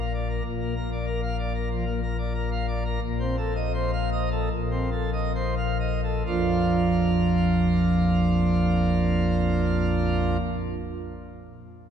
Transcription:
0, 0, Header, 1, 2, 480
1, 0, Start_track
1, 0, Key_signature, -2, "major"
1, 0, Tempo, 629591
1, 345, Time_signature, 4, 2, 24, 8
1, 1791, Tempo, 696864
1, 2751, Tempo, 766284
1, 3231, Tempo, 834492
1, 3711, Tempo, 923077
1, 4191, Tempo, 944882
1, 7054, End_track
2, 0, Start_track
2, 0, Title_t, "Pipe organ"
2, 0, Program_c, 0, 19
2, 0, Note_on_c, 0, 34, 82
2, 0, Note_on_c, 0, 46, 78
2, 0, Note_on_c, 0, 77, 73
2, 95, Note_off_c, 0, 77, 0
2, 106, Note_on_c, 0, 74, 67
2, 213, Note_off_c, 0, 74, 0
2, 227, Note_on_c, 0, 70, 59
2, 311, Note_off_c, 0, 46, 0
2, 312, Note_off_c, 0, 34, 0
2, 327, Note_off_c, 0, 70, 0
2, 345, Note_on_c, 0, 46, 84
2, 346, Note_on_c, 0, 34, 82
2, 464, Note_on_c, 0, 58, 71
2, 568, Note_off_c, 0, 58, 0
2, 580, Note_on_c, 0, 70, 79
2, 684, Note_off_c, 0, 70, 0
2, 700, Note_on_c, 0, 74, 69
2, 803, Note_off_c, 0, 74, 0
2, 814, Note_on_c, 0, 70, 79
2, 920, Note_off_c, 0, 70, 0
2, 935, Note_on_c, 0, 77, 100
2, 1041, Note_off_c, 0, 77, 0
2, 1057, Note_on_c, 0, 74, 77
2, 1163, Note_off_c, 0, 74, 0
2, 1176, Note_on_c, 0, 70, 73
2, 1283, Note_off_c, 0, 70, 0
2, 1296, Note_on_c, 0, 53, 72
2, 1405, Note_off_c, 0, 53, 0
2, 1415, Note_on_c, 0, 58, 71
2, 1526, Note_off_c, 0, 58, 0
2, 1542, Note_on_c, 0, 70, 73
2, 1652, Note_off_c, 0, 70, 0
2, 1663, Note_on_c, 0, 74, 82
2, 1776, Note_off_c, 0, 74, 0
2, 1786, Note_on_c, 0, 70, 83
2, 1890, Note_off_c, 0, 70, 0
2, 1903, Note_on_c, 0, 77, 89
2, 2007, Note_off_c, 0, 77, 0
2, 2019, Note_on_c, 0, 74, 92
2, 2124, Note_off_c, 0, 74, 0
2, 2136, Note_on_c, 0, 70, 79
2, 2229, Note_off_c, 0, 46, 0
2, 2230, Note_off_c, 0, 34, 0
2, 2238, Note_off_c, 0, 70, 0
2, 2254, Note_on_c, 0, 34, 97
2, 2256, Note_on_c, 0, 46, 107
2, 2375, Note_on_c, 0, 60, 83
2, 2485, Note_off_c, 0, 60, 0
2, 2498, Note_on_c, 0, 69, 89
2, 2610, Note_off_c, 0, 69, 0
2, 2622, Note_on_c, 0, 75, 83
2, 2736, Note_off_c, 0, 75, 0
2, 2748, Note_on_c, 0, 72, 94
2, 2854, Note_off_c, 0, 72, 0
2, 2866, Note_on_c, 0, 77, 116
2, 2973, Note_off_c, 0, 77, 0
2, 2985, Note_on_c, 0, 75, 91
2, 3094, Note_off_c, 0, 75, 0
2, 3109, Note_on_c, 0, 69, 79
2, 3218, Note_off_c, 0, 69, 0
2, 3219, Note_off_c, 0, 46, 0
2, 3220, Note_off_c, 0, 34, 0
2, 3232, Note_on_c, 0, 34, 91
2, 3232, Note_on_c, 0, 46, 90
2, 3347, Note_on_c, 0, 60, 79
2, 3452, Note_off_c, 0, 60, 0
2, 3464, Note_on_c, 0, 69, 77
2, 3573, Note_off_c, 0, 69, 0
2, 3587, Note_on_c, 0, 75, 78
2, 3698, Note_off_c, 0, 75, 0
2, 3713, Note_on_c, 0, 72, 77
2, 3816, Note_off_c, 0, 72, 0
2, 3829, Note_on_c, 0, 77, 81
2, 3935, Note_off_c, 0, 77, 0
2, 3947, Note_on_c, 0, 75, 76
2, 4056, Note_off_c, 0, 75, 0
2, 4070, Note_on_c, 0, 69, 67
2, 4170, Note_off_c, 0, 34, 0
2, 4170, Note_off_c, 0, 46, 0
2, 4173, Note_off_c, 0, 69, 0
2, 4190, Note_on_c, 0, 34, 74
2, 4190, Note_on_c, 0, 41, 61
2, 4190, Note_on_c, 0, 58, 62
2, 4190, Note_on_c, 0, 65, 64
2, 4191, Note_on_c, 0, 53, 60
2, 4191, Note_on_c, 0, 62, 59
2, 6273, Note_off_c, 0, 58, 0
2, 6274, Note_off_c, 0, 34, 0
2, 6274, Note_off_c, 0, 41, 0
2, 6274, Note_off_c, 0, 62, 0
2, 6274, Note_off_c, 0, 65, 0
2, 6275, Note_off_c, 0, 53, 0
2, 7054, End_track
0, 0, End_of_file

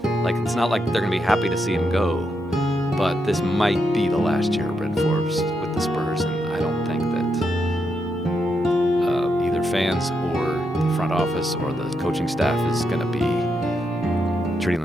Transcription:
0, 0, Header, 1, 2, 480
1, 0, Start_track
1, 0, Key_signature, -5, "minor"
1, 0, Tempo, 832178
1, 28, Time_signature, 6, 3, 24, 8
1, 1467, Tempo, 811908
1, 4347, Tempo, 834492
1, 6747, Tempo, 809717
1, 8627, End_track
2, 0, Start_track
2, 0, Title_t, "Steel-string acoustic guitar"
2, 0, Program_c, 0, 25
2, 22, Note_on_c, 0, 46, 68
2, 24, Note_on_c, 0, 68, 104
2, 260, Note_off_c, 0, 68, 0
2, 262, Note_on_c, 0, 65, 86
2, 500, Note_off_c, 0, 65, 0
2, 502, Note_on_c, 0, 68, 91
2, 510, Note_on_c, 0, 53, 55
2, 742, Note_off_c, 0, 68, 0
2, 744, Note_on_c, 0, 70, 103
2, 991, Note_off_c, 0, 46, 0
2, 999, Note_on_c, 0, 41, 59
2, 1006, Note_on_c, 0, 61, 44
2, 1437, Note_off_c, 0, 53, 0
2, 1445, Note_off_c, 0, 61, 0
2, 1454, Note_off_c, 0, 70, 0
2, 1456, Note_on_c, 0, 68, 109
2, 1470, Note_off_c, 0, 41, 0
2, 1473, Note_on_c, 0, 49, 71
2, 1689, Note_off_c, 0, 68, 0
2, 1691, Note_on_c, 0, 66, 94
2, 1931, Note_off_c, 0, 66, 0
2, 1933, Note_on_c, 0, 65, 93
2, 1951, Note_off_c, 0, 49, 0
2, 1951, Note_on_c, 0, 53, 59
2, 2182, Note_on_c, 0, 63, 93
2, 2430, Note_on_c, 0, 44, 62
2, 2433, Note_on_c, 0, 56, 48
2, 2661, Note_off_c, 0, 65, 0
2, 2667, Note_off_c, 0, 56, 0
2, 2674, Note_on_c, 0, 56, 49
2, 2879, Note_off_c, 0, 44, 0
2, 2880, Note_off_c, 0, 53, 0
2, 2901, Note_on_c, 0, 70, 116
2, 2904, Note_off_c, 0, 63, 0
2, 2910, Note_off_c, 0, 56, 0
2, 2916, Note_on_c, 0, 51, 75
2, 3142, Note_off_c, 0, 70, 0
2, 3144, Note_on_c, 0, 68, 100
2, 3372, Note_off_c, 0, 68, 0
2, 3374, Note_on_c, 0, 66, 89
2, 3386, Note_on_c, 0, 58, 61
2, 3619, Note_off_c, 0, 66, 0
2, 3629, Note_on_c, 0, 70, 99
2, 3864, Note_off_c, 0, 70, 0
2, 3865, Note_on_c, 0, 46, 59
2, 3867, Note_on_c, 0, 68, 96
2, 4095, Note_off_c, 0, 68, 0
2, 4102, Note_on_c, 0, 68, 88
2, 4318, Note_off_c, 0, 58, 0
2, 4344, Note_off_c, 0, 68, 0
2, 4346, Note_on_c, 0, 69, 115
2, 4347, Note_off_c, 0, 46, 0
2, 4351, Note_off_c, 0, 51, 0
2, 4352, Note_on_c, 0, 41, 71
2, 4827, Note_on_c, 0, 53, 56
2, 4831, Note_on_c, 0, 60, 44
2, 5054, Note_off_c, 0, 69, 0
2, 5056, Note_on_c, 0, 65, 89
2, 5306, Note_on_c, 0, 48, 60
2, 5557, Note_on_c, 0, 57, 46
2, 5761, Note_off_c, 0, 48, 0
2, 5763, Note_off_c, 0, 53, 0
2, 5766, Note_off_c, 0, 57, 0
2, 5783, Note_off_c, 0, 65, 0
2, 5785, Note_on_c, 0, 68, 107
2, 5792, Note_off_c, 0, 41, 0
2, 5802, Note_on_c, 0, 48, 74
2, 6030, Note_off_c, 0, 60, 0
2, 6032, Note_on_c, 0, 66, 86
2, 6257, Note_off_c, 0, 68, 0
2, 6264, Note_on_c, 0, 68, 88
2, 6277, Note_on_c, 0, 51, 57
2, 6278, Note_off_c, 0, 48, 0
2, 6506, Note_off_c, 0, 68, 0
2, 6518, Note_on_c, 0, 70, 97
2, 6745, Note_off_c, 0, 66, 0
2, 6750, Note_on_c, 0, 48, 59
2, 6754, Note_on_c, 0, 63, 46
2, 6998, Note_on_c, 0, 60, 46
2, 7201, Note_off_c, 0, 48, 0
2, 7202, Note_off_c, 0, 63, 0
2, 7204, Note_off_c, 0, 60, 0
2, 7230, Note_off_c, 0, 51, 0
2, 7231, Note_off_c, 0, 70, 0
2, 7234, Note_on_c, 0, 68, 111
2, 7241, Note_on_c, 0, 46, 73
2, 7466, Note_off_c, 0, 68, 0
2, 7469, Note_on_c, 0, 66, 84
2, 7705, Note_off_c, 0, 66, 0
2, 7707, Note_on_c, 0, 65, 82
2, 7716, Note_on_c, 0, 53, 57
2, 7954, Note_on_c, 0, 62, 85
2, 8193, Note_on_c, 0, 41, 62
2, 8194, Note_off_c, 0, 46, 0
2, 8197, Note_on_c, 0, 56, 46
2, 8427, Note_off_c, 0, 65, 0
2, 8432, Note_off_c, 0, 56, 0
2, 8442, Note_on_c, 0, 56, 47
2, 8627, Note_off_c, 0, 41, 0
2, 8627, Note_off_c, 0, 53, 0
2, 8627, Note_off_c, 0, 56, 0
2, 8627, Note_off_c, 0, 62, 0
2, 8627, End_track
0, 0, End_of_file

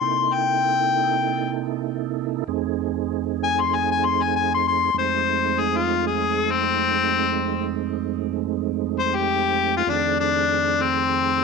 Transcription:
0, 0, Header, 1, 3, 480
1, 0, Start_track
1, 0, Tempo, 616016
1, 11, Time_signature, 4, 2, 24, 8
1, 8906, End_track
2, 0, Start_track
2, 0, Title_t, "Harmonica"
2, 0, Program_c, 0, 22
2, 0, Note_on_c, 0, 84, 78
2, 265, Note_on_c, 0, 79, 105
2, 277, Note_off_c, 0, 84, 0
2, 1190, Note_off_c, 0, 79, 0
2, 2678, Note_on_c, 0, 80, 91
2, 2808, Note_on_c, 0, 84, 78
2, 2820, Note_off_c, 0, 80, 0
2, 2922, Note_on_c, 0, 80, 76
2, 2934, Note_off_c, 0, 84, 0
2, 3032, Note_off_c, 0, 80, 0
2, 3052, Note_on_c, 0, 80, 76
2, 3156, Note_on_c, 0, 84, 81
2, 3168, Note_off_c, 0, 80, 0
2, 3292, Note_on_c, 0, 80, 74
2, 3304, Note_off_c, 0, 84, 0
2, 3379, Note_off_c, 0, 80, 0
2, 3398, Note_on_c, 0, 80, 76
2, 3510, Note_off_c, 0, 80, 0
2, 3540, Note_on_c, 0, 84, 87
2, 3623, Note_off_c, 0, 84, 0
2, 3644, Note_on_c, 0, 84, 101
2, 3862, Note_off_c, 0, 84, 0
2, 3885, Note_on_c, 0, 72, 92
2, 4363, Note_on_c, 0, 68, 82
2, 4374, Note_off_c, 0, 72, 0
2, 4497, Note_on_c, 0, 65, 73
2, 4509, Note_off_c, 0, 68, 0
2, 4715, Note_off_c, 0, 65, 0
2, 4729, Note_on_c, 0, 68, 80
2, 5075, Note_on_c, 0, 60, 103
2, 5087, Note_off_c, 0, 68, 0
2, 5995, Note_off_c, 0, 60, 0
2, 7008, Note_on_c, 0, 72, 85
2, 7133, Note_on_c, 0, 67, 89
2, 7145, Note_off_c, 0, 72, 0
2, 7585, Note_off_c, 0, 67, 0
2, 7610, Note_on_c, 0, 65, 85
2, 7710, Note_on_c, 0, 62, 82
2, 7722, Note_off_c, 0, 65, 0
2, 7934, Note_off_c, 0, 62, 0
2, 7950, Note_on_c, 0, 62, 93
2, 8432, Note_on_c, 0, 60, 90
2, 8444, Note_off_c, 0, 62, 0
2, 8906, Note_off_c, 0, 60, 0
2, 8906, End_track
3, 0, Start_track
3, 0, Title_t, "Tonewheel organ"
3, 0, Program_c, 1, 16
3, 6, Note_on_c, 1, 48, 57
3, 8, Note_on_c, 1, 58, 52
3, 9, Note_on_c, 1, 63, 55
3, 11, Note_on_c, 1, 64, 52
3, 13, Note_on_c, 1, 69, 67
3, 1898, Note_off_c, 1, 48, 0
3, 1900, Note_off_c, 1, 58, 0
3, 1900, Note_off_c, 1, 63, 0
3, 1901, Note_off_c, 1, 64, 0
3, 1902, Note_off_c, 1, 69, 0
3, 1929, Note_on_c, 1, 41, 69
3, 1931, Note_on_c, 1, 57, 62
3, 1931, Note_on_c, 1, 60, 64
3, 1933, Note_on_c, 1, 63, 60
3, 1934, Note_on_c, 1, 68, 73
3, 3820, Note_off_c, 1, 41, 0
3, 3821, Note_off_c, 1, 57, 0
3, 3821, Note_off_c, 1, 60, 0
3, 3822, Note_off_c, 1, 63, 0
3, 3822, Note_off_c, 1, 68, 0
3, 3849, Note_on_c, 1, 57, 50
3, 3850, Note_on_c, 1, 41, 54
3, 3851, Note_on_c, 1, 60, 54
3, 3852, Note_on_c, 1, 56, 63
3, 3852, Note_on_c, 1, 63, 49
3, 7659, Note_off_c, 1, 41, 0
3, 7659, Note_off_c, 1, 57, 0
3, 7660, Note_off_c, 1, 56, 0
3, 7660, Note_off_c, 1, 60, 0
3, 7660, Note_off_c, 1, 63, 0
3, 7687, Note_on_c, 1, 41, 59
3, 7689, Note_on_c, 1, 57, 52
3, 7690, Note_on_c, 1, 60, 53
3, 7692, Note_on_c, 1, 51, 54
3, 7692, Note_on_c, 1, 68, 64
3, 8906, Note_off_c, 1, 41, 0
3, 8906, Note_off_c, 1, 51, 0
3, 8906, Note_off_c, 1, 57, 0
3, 8906, Note_off_c, 1, 60, 0
3, 8906, Note_off_c, 1, 68, 0
3, 8906, End_track
0, 0, End_of_file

